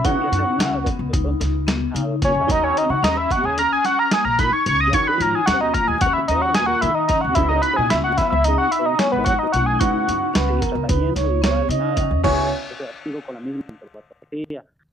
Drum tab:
CC |---------|---------|---------|---------|
HH |xxxxxxxxx|xxxxxxxxx|xxxxxxxxx|xxxxxxxxx|
SD |--o--oo-o|--o--ooo-|--o---o-o|--oo--o--|
BD |o--oo---o|o--o---o-|o--oo---o|o--o---o-|

CC |---------|x--------|
HH |xxxxxxxxx|---------|
SD |--o--oo--|---------|
BD |o--oo---o|o--------|